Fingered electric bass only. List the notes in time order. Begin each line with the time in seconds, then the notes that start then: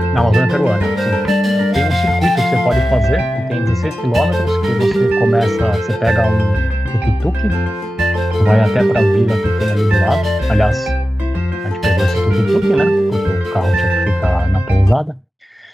Already playing: F2
0.18 F2
0.33 F3
0.80 G2
1.28 G3
1.75 F2
2.08 F2
2.24 F3
2.72 C2
3.20 C3
3.68 F2
4.15 F2
4.62 G2
4.94 G3
5.10 G2
5.60 F2
6.06 F2
6.54 C2
6.85 C3
7.02 C2
7.50 F2
7.99 F2
8.47 G2
8.79 G3
8.95 G2
9.44 F2
9.92 F2
10.40 C2
10.72 C3
10.88 C2
11.36 F2
11.83 F2
12.31 G2
12.62 G3
12.77 G2
13.26 F2
13.73 F2
14.23 C2
14.54 C3
14.69 C2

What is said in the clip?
Na Amazônia peruana, sim. Tá. E tem um circuito que você pode fazer, que tem 16 quilômetros, que você começa, você pega um tuk-tuk, vai até para a vila que tem ali do lado. Aliás, a gente pegou esse tuk-tuk, né? Porque o carro tinha que ficar na pousada.